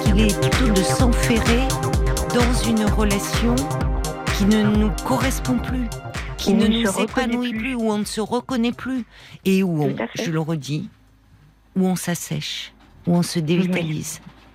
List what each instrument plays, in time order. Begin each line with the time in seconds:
Already playing: analog synth pad D#3 C4 G4 C5, ambient pad D#4 G4 C5 G5
0.06 acid bass C3, kick, closed hi-hat, tambourine, shaker
0.19 acid bass A#2, closed hi-hat
0.29 open hi-hat, tambourine, shaker
0.42 acid bass C3, closed hi-hat, shaker
0.53 acid bass C2, kick, snare, clap, closed hi-hat, tambourine, shaker
0.66 acid bass D#3, closed hi-hat
0.76 open hi-hat, shaker
0.89 acid bass C3, closed hi-hat, shaker
1.00 acid bass A#2, kick, closed hi-hat, tambourine, shaker
1.13 closed hi-hat
1.23 acid bass C3, open hi-hat, tambourine, shaker
1.36 acid bass C2, closed hi-hat, shaker
1.46 acid bass D#3, kick, snare, clap, closed hi-hat, tambourine, shaker
1.70 acid bass C3, open hi-hat, tambourine, shaker
1.83 acid bass A#2, closed hi-hat, shaker
1.93 kick, closed hi-hat, tambourine, shaker
2.06 acid bass C3, snare, closed hi-hat
2.17 acid bass C2, open hi-hat, tambourine, shaker
2.30 acid bass D#3, closed hi-hat, shaker
2.40 kick, snare, clap, closed hi-hat, tambourine, shaker
2.53 acid bass C3, closed hi-hat
2.64 acid bass A#2, open hi-hat, tambourine, shaker
2.77 snare, closed hi-hat, shaker
2.87 acid bass C3, kick, closed hi-hat, tambourine, shaker
3.00 acid bass C2, closed hi-hat
3.10 acid bass C3, open hi-hat, tambourine, shaker
3.24 clap, closed hi-hat, shaker
3.34 acid bass C3, kick, snare, clap, closed hi-hat, tambourine, shaker
3.47 acid bass C3
3.57 acid bass C2, snare, open hi-hat, tambourine, shaker
3.70 acid bass C3, closed hi-hat, shaker
3.81 acid bass C3, analog synth pad F5, kick
3.94 acid bass C2
4.04 acid bass D#3, open hi-hat
4.28 acid bass C3, kick, clap
4.41 acid bass A#2
4.51 open hi-hat
4.64 acid bass C3
4.75 acid bass C2, kick
4.88 acid bass D#3
4.98 ambient pad F5, open hi-hat
5.11 acid bass C3
5.22 acid bass A#2, kick, clap
5.45 acid bass C3, open hi-hat
5.58 acid bass C2
5.68 acid bass D#3, kick
5.92 acid bass C3, open hi-hat
6.05 acid bass A#2
6.15 kick, clap
6.28 acid bass C3
6.39 acid bass C2, open hi-hat
6.52 acid bass D#3
6.62 kick
6.75 acid bass C3
6.86 acid bass A#2, open hi-hat
7.09 acid bass C3, kick, clap
7.22 acid bass C2
7.32 acid bass D#3, open hi-hat
7.56 acid bass C3, kick
7.69 acid bass A#2
7.79 open hi-hat
7.92 acid bass C3
8.03 acid bass C2, kick, clap
8.16 acid bass D#3
8.26 open hi-hat
8.39 acid bass C3
8.50 acid bass A#2, kick
8.73 acid bass C3, open hi-hat
8.86 acid bass C2
8.96 acid bass D#3, kick, clap
9.20 acid bass C3, open hi-hat
9.33 acid bass A#2
9.43 kick
9.57 acid bass C3
9.67 acid bass C2, open hi-hat
9.80 acid bass D#3
9.90 kick, clap
10.03 acid bass C3
10.14 acid bass A#2, open hi-hat
10.37 acid bass C3, kick
10.50 acid bass C2, open hi-hat
10.61 acid bass C3, open hi-hat
10.74 clap
10.84 acid bass C4, kick, clap
10.97 acid bass C4
11.07 acid bass C3, open hi-hat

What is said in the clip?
il est plutôt de s'enferrer dans une relation qui ne nous correspond plus, qui ne on ne se nous épanouit plus. plus. où on ne se reconnaît plus, et où on, je le redis, où on s'assèche, où on se dévitalise.